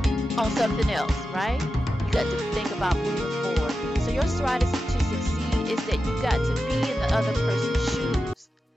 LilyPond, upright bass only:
\new Staff \with { instrumentName = "Upright bass" } { \clef bass \time 4/4 \key f \phrygian \tempo 4 = 115 des,8 r16 des16 r16 des,16 des8 des8 r16 des,16 r16 des,16 ces,16 c,16 | des,8 r16 des16 r16 des,16 des8 des8 r16 des,16 r16 des,16 ees,,16 fes,,16 | f,,8 r16 f,16 r16 f,,16 f,8 ees,8 r8. c,16 aes,,16 a,,16 | bes,,8 r16 bes,16 r16 bes,,16 bes,8 bes,8 r16 bes,,16 r16 bes,,16 ges,,16 g,,16 | }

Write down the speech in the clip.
on something else, right? You got to think about moving forward. So your strategy to succeed is that you got to be in the other person's shoes.